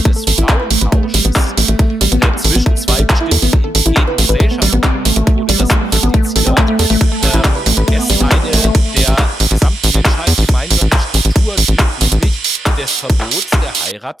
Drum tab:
RD |----------------|----------------|----------------|----------------|
HH |x-oxx-oxx-oxx-ox|x-oxx-oxx-oxx-oo|x-oxx-oxx-oxx-ox|x-oxx-oxx-oxx-oo|
CP |----x-------x---|----x-------x---|----x-------x---|----x-------x---|
BD |o---o---o---o---|o---o---o---o---|o---o---o---o---|o---o---o---o---|

RD |x---x---x---x---|x---x---x---x---|x---x---x---x---|x---x---x---x---|
HH |--oxx-oxx-oxx-ox|x-oxx-oxx-oxx-oo|x-oxx-oxx-oxx-ox|x-oxx-oxx-oxx-oo|
CP |----x-------x---|----x-------x---|----x-------x---|----x----x--x---|
BD |o---o---o---o---|o---o---o---o---|o---o---o---o---|o---o---o---o---|